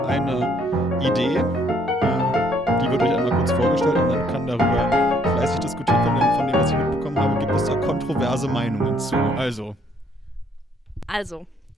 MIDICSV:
0, 0, Header, 1, 2, 480
1, 0, Start_track
1, 0, Key_signature, -5, "major"
1, 0, Tempo, 322407
1, 128, Time_signature, 4, 2, 24, 8
1, 16112, End_track
2, 0, Start_track
2, 0, Title_t, "Upright piano"
2, 0, Program_c, 0, 0
2, 127, Note_on_c, 0, 77, 91
2, 132, Note_on_c, 0, 34, 67
2, 138, Note_on_c, 0, 46, 69
2, 152, Note_on_c, 0, 68, 65
2, 367, Note_off_c, 0, 77, 0
2, 402, Note_off_c, 0, 68, 0
2, 416, Note_on_c, 0, 75, 61
2, 441, Note_on_c, 0, 66, 55
2, 539, Note_off_c, 0, 34, 0
2, 542, Note_off_c, 0, 46, 0
2, 582, Note_off_c, 0, 75, 0
2, 611, Note_off_c, 0, 66, 0
2, 616, Note_on_c, 0, 56, 40
2, 617, Note_on_c, 0, 77, 92
2, 620, Note_on_c, 0, 53, 39
2, 625, Note_on_c, 0, 68, 65
2, 626, Note_on_c, 0, 61, 42
2, 852, Note_off_c, 0, 77, 0
2, 872, Note_on_c, 0, 75, 71
2, 878, Note_off_c, 0, 56, 0
2, 879, Note_off_c, 0, 68, 0
2, 881, Note_off_c, 0, 53, 0
2, 885, Note_off_c, 0, 61, 0
2, 898, Note_on_c, 0, 66, 59
2, 1075, Note_on_c, 0, 29, 74
2, 1083, Note_on_c, 0, 41, 71
2, 1288, Note_off_c, 0, 75, 0
2, 1340, Note_off_c, 0, 66, 0
2, 1356, Note_on_c, 0, 73, 64
2, 1378, Note_on_c, 0, 65, 57
2, 1489, Note_off_c, 0, 29, 0
2, 1493, Note_off_c, 0, 41, 0
2, 1531, Note_off_c, 0, 73, 0
2, 1557, Note_on_c, 0, 72, 103
2, 1559, Note_off_c, 0, 65, 0
2, 1562, Note_on_c, 0, 53, 57
2, 1572, Note_on_c, 0, 56, 55
2, 1575, Note_on_c, 0, 61, 54
2, 1578, Note_on_c, 0, 63, 73
2, 1801, Note_off_c, 0, 72, 0
2, 1828, Note_off_c, 0, 53, 0
2, 1835, Note_off_c, 0, 56, 0
2, 1835, Note_off_c, 0, 63, 0
2, 1837, Note_off_c, 0, 61, 0
2, 1840, Note_on_c, 0, 70, 66
2, 1859, Note_on_c, 0, 61, 60
2, 2013, Note_off_c, 0, 70, 0
2, 2013, Note_on_c, 0, 72, 83
2, 2014, Note_on_c, 0, 29, 70
2, 2023, Note_on_c, 0, 41, 72
2, 2037, Note_on_c, 0, 63, 70
2, 2039, Note_off_c, 0, 61, 0
2, 2267, Note_off_c, 0, 72, 0
2, 2302, Note_on_c, 0, 75, 78
2, 2304, Note_off_c, 0, 63, 0
2, 2317, Note_on_c, 0, 66, 57
2, 2437, Note_off_c, 0, 29, 0
2, 2441, Note_off_c, 0, 41, 0
2, 2483, Note_off_c, 0, 75, 0
2, 2503, Note_on_c, 0, 53, 43
2, 2507, Note_off_c, 0, 66, 0
2, 2511, Note_on_c, 0, 77, 87
2, 2515, Note_on_c, 0, 57, 50
2, 2519, Note_on_c, 0, 69, 65
2, 2524, Note_on_c, 0, 63, 45
2, 2757, Note_off_c, 0, 77, 0
2, 2773, Note_off_c, 0, 53, 0
2, 2782, Note_off_c, 0, 57, 0
2, 2785, Note_off_c, 0, 69, 0
2, 2789, Note_off_c, 0, 63, 0
2, 2798, Note_on_c, 0, 78, 87
2, 2811, Note_on_c, 0, 70, 64
2, 2971, Note_off_c, 0, 78, 0
2, 2995, Note_off_c, 0, 70, 0
2, 3000, Note_on_c, 0, 77, 100
2, 3004, Note_on_c, 0, 36, 85
2, 3011, Note_on_c, 0, 48, 75
2, 3020, Note_on_c, 0, 69, 80
2, 3242, Note_off_c, 0, 77, 0
2, 3266, Note_on_c, 0, 81, 82
2, 3276, Note_off_c, 0, 69, 0
2, 3276, Note_on_c, 0, 72, 54
2, 3414, Note_off_c, 0, 36, 0
2, 3417, Note_off_c, 0, 48, 0
2, 3445, Note_off_c, 0, 81, 0
2, 3467, Note_off_c, 0, 72, 0
2, 3481, Note_on_c, 0, 77, 112
2, 3489, Note_on_c, 0, 53, 64
2, 3491, Note_on_c, 0, 57, 59
2, 3503, Note_on_c, 0, 63, 60
2, 3506, Note_on_c, 0, 69, 88
2, 3723, Note_off_c, 0, 77, 0
2, 3750, Note_on_c, 0, 73, 86
2, 3753, Note_off_c, 0, 53, 0
2, 3754, Note_off_c, 0, 57, 0
2, 3759, Note_off_c, 0, 69, 0
2, 3763, Note_off_c, 0, 63, 0
2, 3774, Note_on_c, 0, 65, 53
2, 3927, Note_off_c, 0, 73, 0
2, 3956, Note_off_c, 0, 65, 0
2, 3971, Note_on_c, 0, 77, 108
2, 3977, Note_on_c, 0, 46, 82
2, 3981, Note_on_c, 0, 34, 81
2, 3990, Note_on_c, 0, 70, 67
2, 4209, Note_off_c, 0, 77, 0
2, 4241, Note_off_c, 0, 70, 0
2, 4260, Note_on_c, 0, 75, 87
2, 4280, Note_on_c, 0, 66, 63
2, 4381, Note_off_c, 0, 46, 0
2, 4383, Note_off_c, 0, 34, 0
2, 4424, Note_off_c, 0, 75, 0
2, 4451, Note_off_c, 0, 66, 0
2, 4467, Note_on_c, 0, 53, 53
2, 4468, Note_on_c, 0, 77, 111
2, 4478, Note_on_c, 0, 58, 50
2, 4481, Note_on_c, 0, 61, 57
2, 4486, Note_on_c, 0, 70, 84
2, 4698, Note_off_c, 0, 77, 0
2, 4725, Note_off_c, 0, 53, 0
2, 4730, Note_off_c, 0, 70, 0
2, 4733, Note_off_c, 0, 58, 0
2, 4734, Note_on_c, 0, 75, 101
2, 4736, Note_off_c, 0, 61, 0
2, 4750, Note_on_c, 0, 66, 65
2, 4925, Note_on_c, 0, 41, 85
2, 4935, Note_on_c, 0, 29, 96
2, 5140, Note_off_c, 0, 75, 0
2, 5187, Note_off_c, 0, 66, 0
2, 5193, Note_on_c, 0, 73, 91
2, 5215, Note_on_c, 0, 65, 59
2, 5335, Note_off_c, 0, 41, 0
2, 5340, Note_off_c, 0, 29, 0
2, 5369, Note_off_c, 0, 73, 0
2, 5395, Note_on_c, 0, 72, 113
2, 5397, Note_off_c, 0, 65, 0
2, 5400, Note_on_c, 0, 53, 69
2, 5414, Note_on_c, 0, 61, 73
2, 5415, Note_on_c, 0, 58, 64
2, 5416, Note_on_c, 0, 63, 80
2, 5640, Note_off_c, 0, 72, 0
2, 5666, Note_off_c, 0, 53, 0
2, 5666, Note_off_c, 0, 61, 0
2, 5674, Note_off_c, 0, 63, 0
2, 5674, Note_on_c, 0, 70, 93
2, 5677, Note_off_c, 0, 58, 0
2, 5688, Note_on_c, 0, 61, 65
2, 5850, Note_off_c, 0, 70, 0
2, 5873, Note_off_c, 0, 61, 0
2, 5885, Note_on_c, 0, 41, 83
2, 5886, Note_on_c, 0, 29, 75
2, 5886, Note_on_c, 0, 72, 105
2, 5894, Note_on_c, 0, 63, 75
2, 6126, Note_off_c, 0, 72, 0
2, 6153, Note_off_c, 0, 63, 0
2, 6156, Note_on_c, 0, 75, 89
2, 6173, Note_on_c, 0, 69, 65
2, 6295, Note_off_c, 0, 29, 0
2, 6295, Note_off_c, 0, 41, 0
2, 6367, Note_on_c, 0, 57, 52
2, 6370, Note_on_c, 0, 53, 58
2, 6378, Note_on_c, 0, 60, 53
2, 6632, Note_off_c, 0, 57, 0
2, 6634, Note_off_c, 0, 53, 0
2, 6639, Note_off_c, 0, 60, 0
2, 6739, Note_off_c, 0, 75, 0
2, 6803, Note_off_c, 0, 69, 0
2, 6838, Note_on_c, 0, 46, 94
2, 6842, Note_on_c, 0, 77, 118
2, 6844, Note_on_c, 0, 34, 96
2, 6858, Note_on_c, 0, 68, 87
2, 7084, Note_off_c, 0, 77, 0
2, 7115, Note_off_c, 0, 68, 0
2, 7124, Note_on_c, 0, 80, 88
2, 7137, Note_on_c, 0, 72, 75
2, 7251, Note_off_c, 0, 46, 0
2, 7254, Note_off_c, 0, 34, 0
2, 7295, Note_off_c, 0, 80, 0
2, 7319, Note_off_c, 0, 72, 0
2, 7323, Note_on_c, 0, 77, 127
2, 7326, Note_on_c, 0, 53, 63
2, 7327, Note_on_c, 0, 56, 71
2, 7334, Note_on_c, 0, 61, 77
2, 7338, Note_on_c, 0, 68, 109
2, 7565, Note_off_c, 0, 77, 0
2, 7591, Note_off_c, 0, 53, 0
2, 7592, Note_off_c, 0, 56, 0
2, 7595, Note_off_c, 0, 68, 0
2, 7596, Note_off_c, 0, 61, 0
2, 7605, Note_on_c, 0, 73, 87
2, 7626, Note_on_c, 0, 65, 76
2, 7776, Note_off_c, 0, 73, 0
2, 7801, Note_on_c, 0, 75, 100
2, 7804, Note_off_c, 0, 65, 0
2, 7808, Note_on_c, 0, 29, 84
2, 7814, Note_on_c, 0, 41, 84
2, 7823, Note_on_c, 0, 69, 82
2, 8043, Note_off_c, 0, 75, 0
2, 8067, Note_off_c, 0, 69, 0
2, 8076, Note_on_c, 0, 77, 96
2, 8090, Note_on_c, 0, 69, 74
2, 8217, Note_off_c, 0, 29, 0
2, 8220, Note_off_c, 0, 41, 0
2, 8278, Note_on_c, 0, 53, 46
2, 8281, Note_on_c, 0, 57, 53
2, 8291, Note_on_c, 0, 63, 56
2, 8546, Note_off_c, 0, 53, 0
2, 8548, Note_off_c, 0, 57, 0
2, 8555, Note_off_c, 0, 63, 0
2, 8659, Note_off_c, 0, 77, 0
2, 8722, Note_off_c, 0, 69, 0
2, 8751, Note_on_c, 0, 80, 114
2, 8756, Note_on_c, 0, 46, 104
2, 8758, Note_on_c, 0, 34, 92
2, 8772, Note_on_c, 0, 74, 96
2, 8998, Note_off_c, 0, 80, 0
2, 9033, Note_off_c, 0, 74, 0
2, 9036, Note_on_c, 0, 82, 85
2, 9057, Note_on_c, 0, 74, 60
2, 9170, Note_off_c, 0, 46, 0
2, 9171, Note_off_c, 0, 34, 0
2, 9211, Note_off_c, 0, 82, 0
2, 9239, Note_off_c, 0, 74, 0
2, 9246, Note_on_c, 0, 80, 127
2, 9251, Note_on_c, 0, 53, 59
2, 9254, Note_on_c, 0, 58, 60
2, 9256, Note_on_c, 0, 62, 59
2, 9267, Note_on_c, 0, 74, 84
2, 9487, Note_off_c, 0, 80, 0
2, 9515, Note_off_c, 0, 53, 0
2, 9517, Note_off_c, 0, 58, 0
2, 9519, Note_off_c, 0, 62, 0
2, 9521, Note_off_c, 0, 74, 0
2, 9527, Note_on_c, 0, 77, 85
2, 9541, Note_on_c, 0, 68, 66
2, 9698, Note_off_c, 0, 77, 0
2, 9722, Note_off_c, 0, 68, 0
2, 9728, Note_on_c, 0, 39, 95
2, 9729, Note_on_c, 0, 73, 106
2, 9730, Note_on_c, 0, 27, 79
2, 9743, Note_on_c, 0, 67, 66
2, 9969, Note_off_c, 0, 73, 0
2, 9991, Note_off_c, 0, 67, 0
2, 9999, Note_on_c, 0, 75, 80
2, 10013, Note_on_c, 0, 67, 64
2, 10138, Note_off_c, 0, 39, 0
2, 10139, Note_off_c, 0, 27, 0
2, 10218, Note_on_c, 0, 55, 45
2, 10224, Note_on_c, 0, 61, 50
2, 10226, Note_on_c, 0, 58, 51
2, 10480, Note_off_c, 0, 55, 0
2, 10485, Note_off_c, 0, 61, 0
2, 10486, Note_off_c, 0, 58, 0
2, 10582, Note_off_c, 0, 75, 0
2, 10644, Note_off_c, 0, 67, 0
2, 10661, Note_on_c, 0, 32, 69
2, 10664, Note_on_c, 0, 77, 96
2, 10667, Note_on_c, 0, 53, 49
2, 10668, Note_on_c, 0, 44, 83
2, 10677, Note_on_c, 0, 56, 41
2, 10683, Note_on_c, 0, 68, 81
2, 10689, Note_on_c, 0, 61, 46
2, 10915, Note_off_c, 0, 77, 0
2, 10938, Note_off_c, 0, 53, 0
2, 10945, Note_off_c, 0, 56, 0
2, 10949, Note_off_c, 0, 68, 0
2, 10953, Note_on_c, 0, 73, 66
2, 10954, Note_off_c, 0, 61, 0
2, 10964, Note_on_c, 0, 65, 56
2, 11082, Note_off_c, 0, 32, 0
2, 11086, Note_off_c, 0, 44, 0
2, 11130, Note_off_c, 0, 73, 0
2, 11142, Note_on_c, 0, 72, 90
2, 11151, Note_on_c, 0, 44, 81
2, 11152, Note_on_c, 0, 54, 51
2, 11153, Note_off_c, 0, 65, 0
2, 11155, Note_on_c, 0, 32, 81
2, 11158, Note_on_c, 0, 56, 48
2, 11162, Note_on_c, 0, 63, 65
2, 11169, Note_on_c, 0, 58, 55
2, 11394, Note_off_c, 0, 72, 0
2, 11421, Note_off_c, 0, 54, 0
2, 11425, Note_on_c, 0, 75, 74
2, 11426, Note_off_c, 0, 56, 0
2, 11428, Note_off_c, 0, 63, 0
2, 11434, Note_off_c, 0, 58, 0
2, 11447, Note_on_c, 0, 66, 61
2, 11568, Note_off_c, 0, 44, 0
2, 11570, Note_off_c, 0, 32, 0
2, 11606, Note_off_c, 0, 75, 0
2, 11635, Note_off_c, 0, 66, 0
2, 11649, Note_on_c, 0, 73, 69
2, 11650, Note_on_c, 0, 49, 66
2, 11658, Note_on_c, 0, 37, 58
2, 11672, Note_on_c, 0, 65, 55
2, 12059, Note_off_c, 0, 49, 0
2, 12064, Note_off_c, 0, 37, 0
2, 12134, Note_on_c, 0, 46, 70
2, 12139, Note_on_c, 0, 34, 64
2, 12493, Note_off_c, 0, 46, 0
2, 12496, Note_off_c, 0, 34, 0
2, 12617, Note_on_c, 0, 37, 71
2, 12622, Note_on_c, 0, 49, 58
2, 12875, Note_off_c, 0, 73, 0
2, 12975, Note_off_c, 0, 37, 0
2, 12979, Note_off_c, 0, 49, 0
2, 13043, Note_off_c, 0, 65, 0
2, 13103, Note_on_c, 0, 48, 77
2, 13106, Note_on_c, 0, 36, 72
2, 13459, Note_off_c, 0, 48, 0
2, 13461, Note_off_c, 0, 36, 0
2, 13584, Note_on_c, 0, 44, 72
2, 13586, Note_on_c, 0, 37, 97
2, 13595, Note_on_c, 0, 53, 87
2, 13598, Note_on_c, 0, 61, 82
2, 13599, Note_on_c, 0, 65, 73
2, 13601, Note_on_c, 0, 56, 78
2, 13877, Note_off_c, 0, 44, 0
2, 13878, Note_off_c, 0, 37, 0
2, 13883, Note_off_c, 0, 53, 0
2, 13884, Note_off_c, 0, 61, 0
2, 13885, Note_off_c, 0, 65, 0
2, 13886, Note_off_c, 0, 56, 0
2, 16112, End_track
0, 0, End_of_file